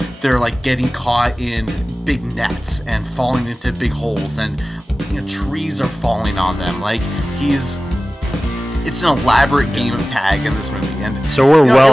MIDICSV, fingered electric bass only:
0, 0, Header, 1, 3, 480
1, 0, Start_track
1, 0, Key_signature, 0, "major"
1, 0, Tempo, 415800
1, 1463, Time_signature, 4, 2, 24, 8
1, 13205, End_track
2, 0, Start_track
2, 0, Title_t, "Fingered electric bass"
2, 0, Program_c, 0, 33
2, 1, Note_on_c, 0, 34, 88
2, 120, Note_off_c, 0, 34, 0
2, 370, Note_on_c, 0, 31, 89
2, 591, Note_off_c, 0, 31, 0
2, 598, Note_on_c, 0, 29, 88
2, 1404, Note_off_c, 0, 29, 0
2, 1448, Note_on_c, 0, 24, 77
2, 1678, Note_off_c, 0, 24, 0
2, 1808, Note_on_c, 0, 27, 92
2, 1926, Note_off_c, 0, 27, 0
2, 1934, Note_on_c, 0, 24, 73
2, 2038, Note_off_c, 0, 24, 0
2, 2044, Note_on_c, 0, 34, 91
2, 2847, Note_off_c, 0, 34, 0
2, 2877, Note_on_c, 0, 24, 92
2, 3112, Note_off_c, 0, 24, 0
2, 3130, Note_on_c, 0, 31, 75
2, 3356, Note_off_c, 0, 31, 0
2, 3363, Note_on_c, 0, 33, 87
2, 3818, Note_off_c, 0, 33, 0
2, 3842, Note_on_c, 0, 31, 93
2, 3962, Note_off_c, 0, 31, 0
2, 4211, Note_on_c, 0, 41, 90
2, 4439, Note_off_c, 0, 41, 0
2, 4448, Note_on_c, 0, 38, 88
2, 5247, Note_off_c, 0, 38, 0
2, 5286, Note_on_c, 0, 33, 74
2, 5516, Note_off_c, 0, 33, 0
2, 5649, Note_on_c, 0, 36, 87
2, 5765, Note_off_c, 0, 36, 0
2, 5774, Note_on_c, 0, 33, 81
2, 5883, Note_off_c, 0, 33, 0
2, 5890, Note_on_c, 0, 43, 86
2, 6688, Note_off_c, 0, 43, 0
2, 6739, Note_on_c, 0, 33, 91
2, 6959, Note_off_c, 0, 33, 0
2, 6966, Note_on_c, 0, 41, 82
2, 7195, Note_off_c, 0, 41, 0
2, 7212, Note_on_c, 0, 24, 78
2, 7661, Note_off_c, 0, 24, 0
2, 7709, Note_on_c, 0, 34, 94
2, 7815, Note_off_c, 0, 34, 0
2, 8055, Note_on_c, 0, 31, 78
2, 8279, Note_off_c, 0, 31, 0
2, 8291, Note_on_c, 0, 29, 97
2, 9087, Note_off_c, 0, 29, 0
2, 9128, Note_on_c, 0, 24, 72
2, 9355, Note_off_c, 0, 24, 0
2, 9492, Note_on_c, 0, 27, 88
2, 9586, Note_off_c, 0, 27, 0
2, 9593, Note_on_c, 0, 24, 85
2, 9716, Note_off_c, 0, 24, 0
2, 9736, Note_on_c, 0, 34, 82
2, 10530, Note_off_c, 0, 34, 0
2, 10566, Note_on_c, 0, 24, 91
2, 10794, Note_off_c, 0, 24, 0
2, 10819, Note_on_c, 0, 31, 86
2, 11042, Note_off_c, 0, 31, 0
2, 11062, Note_on_c, 0, 31, 96
2, 11507, Note_off_c, 0, 31, 0
2, 11524, Note_on_c, 0, 29, 92
2, 11638, Note_off_c, 0, 29, 0
2, 11895, Note_on_c, 0, 38, 75
2, 12120, Note_off_c, 0, 38, 0
2, 12138, Note_on_c, 0, 36, 93
2, 12933, Note_off_c, 0, 36, 0
2, 12977, Note_on_c, 0, 38, 90
2, 13202, Note_off_c, 0, 38, 0
2, 13205, End_track
3, 0, Start_track
3, 0, Title_t, "Muted fingered electric bass strokes"
3, 127, Note_on_c, 9, 29, 41
3, 242, Note_off_c, 9, 29, 0
3, 3969, Note_on_c, 9, 29, 39
3, 4085, Note_off_c, 9, 29, 0
3, 7822, Note_on_c, 9, 29, 37
3, 7938, Note_off_c, 9, 29, 0
3, 13205, End_track
0, 0, End_of_file